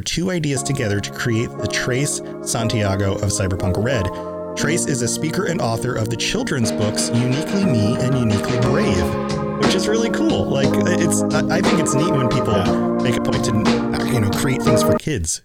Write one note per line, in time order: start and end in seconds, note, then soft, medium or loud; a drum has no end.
0.53 1.53 C#2 soft
0.53 1.53 C#3 soft
0.53 1.57 G#3 medium
0.53 1.55 C#4 soft
0.53 1.57 C#4 soft
0.53 1.56 F4 soft
0.53 1.57 G#4 soft
0.53 1.57 C#5 medium
0.53 1.57 F5 soft
1.56 2.54 D#2 soft
1.56 2.54 D#3 soft
1.56 1.64 G3 soft
1.56 2.58 C#4 soft
1.56 2.57 D#4 soft
1.56 2.58 F4 soft
1.56 2.59 G#4 soft
1.56 2.59 C#5 medium
1.56 2.59 D#5 soft
1.64 2.58 G#3 soft
2.57 3.56 G#2 medium
2.57 3.60 G#3 medium
2.57 3.56 C4 soft
2.57 3.57 C4 soft
2.57 3.58 D#4 soft
2.57 3.59 D#4 soft
2.57 3.58 G#4 soft
2.57 3.59 C5 medium
2.57 3.59 D#5 medium
3.57 4.56 F2 soft
3.57 4.60 F3 soft
3.57 4.59 C4 soft
3.57 4.60 C4 soft
3.57 4.60 D#4 soft
3.57 4.60 F4 soft
3.57 3.66 G#4 soft
3.57 4.26 D#5 medium
3.65 4.63 A4 medium
3.65 4.63 A4 soft
3.94 4.24 C6 soft
4.27 4.58 D#5 soft
4.59 6.59 A#1 soft
4.59 6.59 A#2 soft
4.59 6.58 F3 medium
4.59 6.57 A#3 soft
4.59 6.58 A#3 medium
4.59 6.58 D4 soft
4.59 6.59 F4 soft
4.59 6.57 A#4 medium
4.65 4.69 C5 soft
4.71 6.63 D5 medium
6.61 7.59 D#2 medium
6.61 7.59 D#3 medium
6.61 7.62 G#3 medium
6.61 7.61 A#3 medium
6.61 7.62 A#3 medium
6.61 7.61 D#4 medium
6.61 7.62 D#4 soft
6.61 7.63 G#4 soft
6.61 7.62 A#4 medium
6.61 7.64 D#5 medium
6.61 snare soft
6.80 snare soft
6.97 snare soft
7.14 snare soft
7.31 snare medium
7.47 snare soft
7.55 7.62 F5 medium
7.62 8.60 D#2 medium
7.62 8.60 D#3 medium
7.62 8.63 G3 soft
7.62 8.63 A#3 medium
7.62 8.64 A#3 soft
7.62 8.63 D#4 soft
7.62 8.64 D#4 soft
7.62 8.60 G4 soft
7.62 8.64 G4 soft
7.62 7.69 A4 soft
7.62 7.68 A#4 medium
7.62 8.27 D#5 medium
7.62 8.64 D#5 medium
7.62 mid tom medium
7.69 8.66 A#4 soft
7.79 mid tom medium
7.95 8.12 G5 soft
7.95 mid tom medium
8.11 8.27 F5 soft
8.11 floor tom medium
8.29 8.60 D#5 soft
8.29 snare medium
8.47 snare medium
8.60 9.26 C#2 loud
8.60 9.60 C#3 medium
8.60 9.47 G#3 medium
8.60 9.07 G#3 medium
8.60 9.48 C#4 medium
8.60 9.08 C#4 medium
8.60 9.49 F4 medium
8.60 9.08 F4 medium
8.60 9.60 G#4 medium
8.60 9.67 C5 loud
8.60 9.49 C#5 medium
8.60 kick loud
8.60 crash medium
8.96 closed hi-hat soft
9.29 9.62 D#2 medium
9.29 kick medium
9.29 closed hi-hat medium
9.61 10.31 D#2 medium
9.61 10.60 D#3 medium
9.61 10.48 G#3 medium
9.61 10.61 G#3 medium
9.61 10.61 C#4 soft
9.61 10.48 D#4 medium
9.61 10.49 F4 medium
9.61 10.49 C#5 medium
9.61 snare loud
9.61 clap medium
9.61 closed hi-hat medium
9.65 10.62 F4 medium
9.65 10.29 A#4 medium
9.97 closed hi-hat soft
10.30 10.61 G1 medium
10.30 kick medium
10.30 closed hi-hat medium
10.62 11.27 G#1 medium
10.62 11.60 G#2 medium
10.62 11.48 G#3 medium
10.62 11.60 G#3 medium
10.62 11.49 C4 medium
10.62 11.61 C4 medium
10.62 11.49 D#4 medium
10.62 11.61 D#4 medium
10.62 11.36 G#4 loud
10.62 10.71 B4 medium
10.62 kick loud
10.62 closed hi-hat medium
10.71 11.53 C5 medium
10.98 closed hi-hat soft
11.31 11.62 C2 medium
11.31 closed hi-hat medium
11.62 12.28 F1 loud
11.62 12.61 G3 medium
11.62 12.49 A3 medium
11.62 12.62 A3 soft
11.62 12.49 D#4 medium
11.62 12.62 D#4 medium
11.62 12.50 F4 medium
11.62 12.62 A4 medium
11.62 12.50 C5 medium
11.62 12.62 C5 medium
11.62 snare loud
11.62 clap medium
11.62 closed hi-hat medium
11.67 12.70 D#5 loud
11.98 closed hi-hat soft
12.31 12.63 A1 medium
12.31 kick loud
12.31 closed hi-hat medium
12.65 13.29 A#1 medium
12.65 13.63 A#2 medium
12.65 13.11 F3 medium
12.65 13.50 A#3 medium
12.65 13.11 A#3 medium
12.65 13.51 D4 medium
12.65 13.11 D4 medium
12.65 13.51 F4 medium
12.65 13.63 F4 medium
12.65 13.52 D5 medium
12.65 kick loud
12.65 closed hi-hat medium
12.69 13.64 C5 loud
12.99 closed hi-hat soft
13.32 13.64 C2 medium
13.32 kick medium
13.32 closed hi-hat medium
13.64 14.33 C2 medium
13.64 14.51 A#3 medium
13.64 13.73 C#4 soft
13.64 14.52 F4 medium
13.64 14.52 G#4 medium
13.64 14.64 A#4 medium
13.64 snare loud
13.64 clap loud
13.64 closed hi-hat medium
13.69 14.54 D4 medium
13.69 14.64 F4 medium
13.69 14.31 D5 medium
14.00 closed hi-hat medium
14.33 14.64 D2 medium
14.33 kick loud
14.33 closed hi-hat medium
14.65 14.98 D#2 loud
14.65 14.98 D#3 medium
14.65 14.98 G#3 medium
14.65 14.98 A#3 medium
14.65 14.98 D#4 medium
14.65 14.98 G#4 medium
14.65 14.98 A#4 medium
14.65 14.98 D#5 loud
14.65 14.98 D#5 medium
14.65 kick loud
14.65 closed hi-hat medium